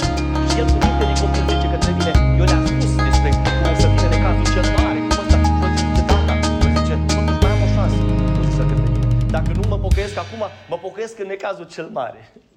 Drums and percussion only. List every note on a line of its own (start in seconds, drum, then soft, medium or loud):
0.03 shaker soft
0.17 shaker soft
0.50 shaker medium
0.68 kick medium
0.68 shaker soft
0.82 clap medium
0.82 shaker soft
1.16 shaker medium
1.34 shaker soft
1.49 shaker soft
1.82 shaker medium
2.01 shaker soft
2.15 kick medium
2.15 shaker soft
2.48 shaker medium
2.67 shaker soft
2.81 shaker soft
3.13 kick medium
3.13 shaker medium
3.32 kick loud
3.32 shaker soft
3.46 kick medium
3.46 clap medium
3.46 shaker soft
3.80 shaker medium
3.98 shaker soft
4.12 shaker soft
4.46 shaker medium
4.64 shaker soft
4.78 kick loud
4.78 shaker soft
5.11 kick medium
5.11 shaker medium
5.30 shaker soft
5.44 shaker soft
5.77 shaker medium
5.96 kick medium
5.96 shaker soft
6.10 clap medium
6.10 shaker soft
6.43 shaker medium
6.62 shaker soft
6.76 shaker soft
7.09 shaker medium
7.42 kick loud
7.42 crash medium
7.75 high tom soft
7.84 high tom soft
7.94 high tom medium
8.01 high tom medium
8.09 high tom medium
8.19 high tom medium
8.28 mid tom medium
8.35 mid tom medium
8.44 mid tom medium
8.53 mid tom medium
8.62 mid tom medium
8.69 mid tom medium
8.77 mid tom medium
8.87 mid tom medium
8.95 mid tom medium
9.03 mid tom medium
9.11 mid tom medium
9.21 mid tom medium
9.29 floor tom medium
9.37 floor tom medium
9.46 floor tom medium
9.55 floor tom medium
9.63 floor tom loud
9.91 kick loud
9.91 crash loud